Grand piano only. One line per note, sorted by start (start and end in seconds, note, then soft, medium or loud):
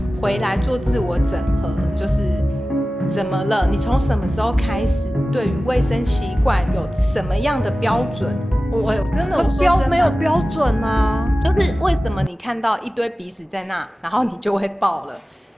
0.25 0.65 B3 medium
0.25 0.65 D#4 medium
0.25 0.65 F#4 medium
0.25 0.65 B4 loud
0.86 1.06 B3 medium
0.86 1.06 D#4 medium
0.86 1.06 F#4 medium
0.86 1.06 A#4 medium
1.17 1.97 C#4 medium
1.17 1.97 E4 medium
1.17 1.97 G#4 medium
1.17 1.97 C#5 medium
2.70 3.10 C#4 medium
2.70 3.10 E4 medium
2.70 3.10 G#4 medium
2.70 3.10 C#5 medium
3.31 3.51 C#4 medium
3.31 3.51 E4 medium
3.31 3.51 G#4 medium
3.31 3.51 C#5 loud
3.62 4.42 C#4 medium
3.62 4.42 E4 medium
3.62 4.42 G#4 medium
3.62 4.42 C#5 medium
5.15 5.55 C#4 medium
5.15 5.55 E4 medium
5.15 5.55 G#4 medium
5.15 5.55 C#5 medium
5.76 5.96 C#4 medium
5.76 5.96 E4 medium
5.76 5.96 G#4 medium
5.76 5.96 C#5 medium
6.06 6.86 B3 medium
6.06 6.86 D#4 medium
6.06 6.86 G#4 medium
6.06 6.86 B4 medium
7.60 8.00 B3 medium
7.60 8.00 D#4 medium
7.60 8.00 G#4 medium
7.60 8.00 B4 medium
8.21 8.41 B3 medium
8.21 8.41 D#4 medium
8.21 8.41 G#4 medium
8.21 8.41 B4 medium
8.52 9.31 B3 medium
8.52 9.31 D#4 medium
8.52 9.31 G#4 medium
8.52 9.31 B4 medium
10.05 10.45 B3 medium
10.05 10.45 D#4 medium
10.05 10.45 G#4 medium
10.05 10.45 B4 medium
10.66 10.86 B3 medium
10.66 10.86 D#4 medium
10.66 10.86 G#4 medium
10.66 10.86 B4 medium
10.96 11.76 C#4 medium
10.96 11.76 E4 medium
10.96 11.76 G#4 medium
10.96 11.76 C#5 medium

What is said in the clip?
回来做自我整合，就是怎么了？你从什么时候开始对于卫生习惯有什么样的标准？我真的标没有标准啊，就是为什么你看到一堆鼻屎在那，然后你就会爆了？